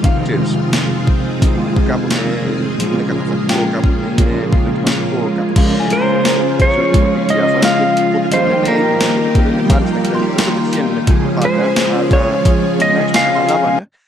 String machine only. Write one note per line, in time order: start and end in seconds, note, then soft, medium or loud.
0.00 5.52 F4 medium
0.04 2.78 D#3 medium
0.04 5.52 G#3 medium
0.04 2.78 C4 medium
0.04 5.52 G#4 medium
2.80 5.53 C#3 medium
2.80 5.53 A#3 medium
5.56 8.29 C#3 medium
5.56 8.29 F3 medium
5.56 8.29 G#3 medium
5.56 11.04 F4 medium
5.56 8.29 G#4 medium
8.33 11.05 D#3 medium
8.33 11.05 G3 medium
8.33 11.05 A#3 medium
8.33 11.05 G4 loud
11.08 13.79 C#3 medium
11.08 13.79 F3 medium
11.08 13.79 G#3 medium
11.08 13.79 F4 medium
11.08 13.79 G#4 medium